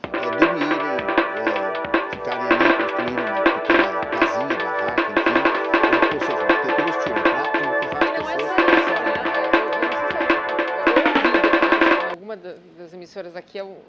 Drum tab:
HH |x---x-x-o---x---x---x---x---x---|x---x---x---x---x---o-ooo---x---|x---x-x-o---oooox---x---x---x---|x---x---x---o-o-o-o-x-x-o-o-o-o-|
SD |--o-----o---o-o-------o-o-----o-|--------o-----------o-ooo-o---o-|--o-----o----ooo------o-o-----o-|--------o---o-o-o-o-o---o-o-o-o-|
BD |o-------------------o-----------|------o-----o-------------------|o-------------------o-----------|------o-------------------------|

HH |x---x-x-o---x---x---x---x---x---|x---x---x---x---x---o-ooo---x---|x---x-x-o---x---x---x---x---x---|x---o-o-o-o-o-o-o-o-o-o-ooo-x-x-|
SD |--o-----o---o-o-------o-o-----o-|--------o-----------o-ooo-o---o-|--o-----o-----o-------o-o-----o-|----o-o-o-o-o-o-o-o-o-o-ooo-----|
BD |o-------------------o-----------|------o-----o-------------------|o-------------------o-----------|--------------------------------|